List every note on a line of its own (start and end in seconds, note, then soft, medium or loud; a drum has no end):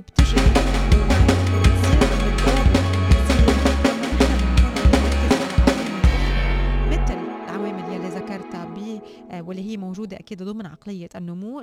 0.18 1.12 F#1 medium
0.18 1.08 A3 loud
0.18 1.08 B3 medium
0.18 1.08 E4 loud
0.18 1.08 F#4 loud
0.18 1.08 G#4 loud
0.18 6.05 C#5 medium
0.18 6.05 C#6 medium
0.18 kick loud
0.18 ride medium
0.36 snare medium
0.36 ride medium
0.46 kick medium
0.55 snare loud
0.55 ride medium
0.65 snare soft
0.74 snare soft
0.74 ride medium
0.92 kick loud
0.92 ride medium
1.10 1.91 F#2 loud
1.10 1.44 A3 medium
1.10 1.44 B3 medium
1.10 1.44 E4 medium
1.10 1.44 F#4 medium
1.10 1.45 G#4 loud
1.10 snare medium
1.10 ride medium
1.20 kick medium
1.28 snare loud
1.28 ride medium
1.38 snare soft
1.46 1.63 A3 medium
1.46 1.63 B3 medium
1.46 1.63 E4 medium
1.46 1.63 F#4 medium
1.46 1.63 G#4 loud
1.46 ride medium
1.64 2.72 A3 medium
1.64 2.72 B3 medium
1.64 2.72 E4 medium
1.64 2.72 F#4 medium
1.64 2.72 G#4 loud
1.64 kick loud
1.64 ride medium
1.83 snare soft
1.83 ride medium
1.93 2.37 F#1 medium
1.93 kick loud
2.01 snare loud
2.01 ride medium
2.10 snare soft
2.20 ride medium
2.38 2.64 F#1 loud
2.38 ride medium
2.46 snare medium
2.56 ride medium
2.66 3.13 F#2 medium
2.66 kick medium
2.74 2.91 A3 loud
2.74 2.91 B3 loud
2.74 2.91 E4 medium
2.74 2.91 F#4 loud
2.74 2.91 G#4 loud
2.74 snare loud
2.74 ride medium
2.84 snare soft
2.93 3.09 A3 medium
2.93 3.09 B3 medium
2.93 3.09 E4 medium
2.93 3.09 F#4 medium
2.93 3.09 G#4 medium
2.93 ride medium
3.11 3.37 C#2 medium
3.11 4.01 E3 loud
3.11 4.01 F#3 medium
3.11 4.01 B3 loud
3.11 4.01 C#4 medium
3.11 4.01 D#4 loud
3.11 kick loud
3.11 ride medium
3.29 snare medium
3.29 ride medium
3.39 3.83 C#2 medium
3.39 kick loud
3.48 snare loud
3.48 ride medium
3.57 snare soft
3.65 snare loud
3.65 ride medium
3.84 snare loud
3.84 ride medium
4.02 4.37 E3 medium
4.02 4.37 F#3 medium
4.02 4.37 B3 medium
4.02 4.37 C#4 medium
4.02 4.37 D#4 loud
4.02 snare soft
4.02 ride medium
4.12 4.65 B1 medium
4.20 snare loud
4.20 ride medium
4.30 snare soft
4.39 4.55 E3 medium
4.39 4.55 F#3 medium
4.39 4.55 B3 medium
4.39 4.55 C#4 medium
4.39 4.55 D#4 medium
4.39 ride medium
4.57 5.57 E3 medium
4.57 5.56 F#3 medium
4.57 5.57 B3 medium
4.57 5.56 C#4 medium
4.57 5.57 D#4 loud
4.57 kick loud
4.57 ride medium
4.76 snare soft
4.76 ride medium
4.85 5.29 C#2 medium
4.85 kick medium
4.93 snare loud
4.93 ride medium
5.03 snare medium
5.12 ride medium
5.31 snare loud
5.31 ride medium
5.40 snare soft
5.50 ride medium
5.58 6.02 E3 medium
5.58 6.02 F#3 medium
5.58 6.02 B3 medium
5.58 6.02 C#4 medium
5.58 6.02 D#4 loud
5.58 kick medium
5.67 snare loud
5.67 ride medium
5.76 snare soft
5.86 ride medium
6.04 7.10 F#1 medium
6.04 9.73 A3 loud
6.04 9.73 B3 loud
6.04 9.73 E4 medium
6.04 9.73 F#4 medium
6.04 9.73 G#4 loud
6.04 kick loud
6.04 crash medium